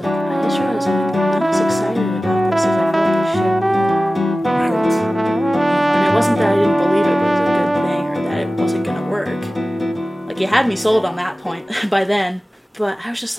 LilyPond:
<<
  \new Staff \with { instrumentName = "Trombone" } { \time 4/4 \key d \major \tempo 4 = 109 d'8 cis'8. cis'8. d'8 e'4 r8 | fis'8 e'8. e'8. fis'8 g'4 r8 | b8 a8. a8 cis'16 d'4. d'8~ | d'2.~ d'8 r8 |
r1 | r1 | }
  \new Staff \with { instrumentName = "Nylon-string guitar" } { \time 4/4 \key d \major << { <g d' fis'>8. <g d' fis'>8. <g d' fis'>8 <g d' fis'>8 r16 <g d' fis'>8. <g d' fis'>8 | <g cis' fis'>8. <g cis' fis'>8. <g cis' fis'>16 r16 <g cis' fis'>8. <g cis'>8. <g cis' fis'>16 r16 | <fis b e'>8. <fis b e'>8. <fis b e'>8 <fis b e'>8 r16 <fis b e'>8. <fis b e'>16 r16 | <fis b e'>8 r16 <fis b e'>8. <fis b e'>8 <fis b e'>8 r16 <fis b e'>8. <fis b e'>8 |
<fis b e'>8 r16 <fis b e'>8 <fis b e'>8 <fis b e'>16 <fis b e'>8. <fis b e'>8 <fis b e'>8 <c' fis' bes'>16~ | <c' fis' bes'>8. <c' fis' ais'>8 <c' fis' ais'>8 <c' fis' ais'>16 <c' fis' ais'>8 r16 <c' fis' ais'>8 <c' fis' ais'>8 <c' fis' ais'>16 | } \\ { e4 b,4 e4 b,4 | a,4 e4 a,4 e4 | d4 a,4 d4 a,4 | d4 a,4 d4 a,4 |
d4 a,4 d4 a,4 | d4 d4 d4 d4 | } >> }
>>